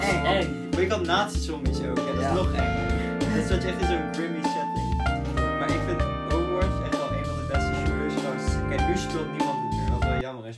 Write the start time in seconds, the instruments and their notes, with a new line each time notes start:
Already playing: tine electric piano F3 C4 D4 A4
0.10 fingered electric bass D2, grand piano F5, closed hi-hat
0.42 closed hi-hat
0.73 fingered electric bass F2, snare, closed hi-hat
1.04 fingered electric bass D#2, closed hi-hat
1.35 kick, closed hi-hat
1.64 fingered electric bass D2, tine electric piano F3 C4 D4 G#4, kick, closed hi-hat
1.75 tine electric piano A4
1.96 grand piano D5, snare, closed hi-hat
2.14 fingered electric bass F2
2.28 fingered electric bass F#1, open hi-hat
2.44 kick
2.57 fingered electric bass G1, tine electric piano F3 A#3 C4 A4, horn section A3 A#3 D4, grand piano F5, kick, crash
2.76 snare
2.88 tine electric piano F3 A#3 C4, kick, closed hi-hat, tambourine
2.92 tine electric piano A4
3.21 fingered electric bass A1, snare, closed hi-hat, tambourine
3.51 fingered electric bass C2, kick, closed hi-hat, tambourine
3.82 grand piano G5, kick, closed hi-hat, tambourine
4.14 closed hi-hat, tambourine
4.44 grand piano A5, snare, closed hi-hat, tambourine
4.76 fingered electric bass B1, open hi-hat, tambourine
4.92 kick
5.00 grand piano G5
5.05 fingered electric bass C2, horn section A#2 G3 D#4, tine electric piano D#3 C4 D4 A#4, grand piano F5, kick, closed hi-hat
5.24 snare
5.36 tine electric piano D#3 C4 D#4 A#4, grand piano D#5, kick, closed hi-hat, tambourine
5.69 fingered electric bass G1, snare, closed hi-hat, tambourine
6.00 fingered electric bass C2, grand piano D5, kick, closed hi-hat
6.30 grand piano D5, kick, closed hi-hat, tambourine
6.62 fingered electric bass A#1, kick, closed hi-hat, tambourine
6.92 grand piano D5, snare, closed hi-hat, tambourine
7.10 fingered electric bass A1
7.24 fingered electric bass E1, open hi-hat, tambourine
7.53 fingered electric bass F1, horn section D3 C4 F4, tine electric piano D#3 A3 D4 G4, grand piano F5, kick, closed hi-hat, tambourine
7.72 snare
7.84 tine electric piano D#3 A3 D4 G4, kick, closed hi-hat, tambourine
8.17 snare, closed hi-hat, tambourine
8.48 fingered electric bass G1, kick, closed hi-hat, tambourine
8.78 grand piano G5, kick, closed hi-hat, tambourine
9.10 closed hi-hat, tambourine
9.40 grand piano A5, snare, closed hi-hat, tambourine
9.72 fingered electric bass A1, open hi-hat, tambourine
9.88 kick
10.01 fingered electric bass A#1, tine electric piano D3 A#3 C4, horn section D3 C4 G4, grand piano F5, kick, closed hi-hat, tambourine
10.05 tine electric piano A4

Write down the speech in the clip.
eng. eng. Maar ik had nazi-zombies ook, hè. dat Ja. is nog enger. dat zat je echt in zo'n grimmy setting. Maar ik vind Overwatch echt wel een van de beste shooters. Gewoon, kijk, nu speelt niemand het meer, wat wel jammer is.